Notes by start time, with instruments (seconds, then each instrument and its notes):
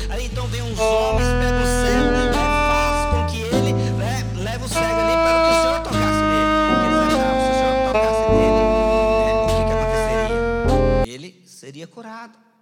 Already playing: upright bass G1, grand piano E3 A3 B3 D4
0.32 upright bass A1
0.72 upright bass F#1
0.79 tenor saxophone A3
1.12 upright bass E1, brush sweep
1.18 tenor saxophone B3
1.88 grand piano G#3 B3
1.95 grand piano C3 D4
2.32 tenor saxophone D4, brush sweep, snare, hi-hat pedal
3.11 upright bass E2
3.51 upright bass A1, grand piano G3 B3 C4 E4, brush sweep, snare
4.71 brush sweep, snare, hi-hat pedal
4.75 tenor saxophone E4
5.51 snare
5.91 upright bass G#1, tenor saxophone D#4, brush sweep, snare
6.68 grand piano A#2 F#3 C4
6.73 grand piano D#4
7.09 brush sweep, snare, hi-hat pedal
7.15 tenor saxophone C4
7.94 tenor saxophone A3
8.28 upright bass G1, grand piano A#2 D4 A4, brush sweep
8.34 grand piano F4
9.46 upright bass F1, brush sweep, snare, hi-hat pedal
10.28 tenor saxophone A#3
10.64 upright bass E1, grand piano G#3 C4, brush sweep, snare
10.69 tenor saxophone C4, grand piano D4 G4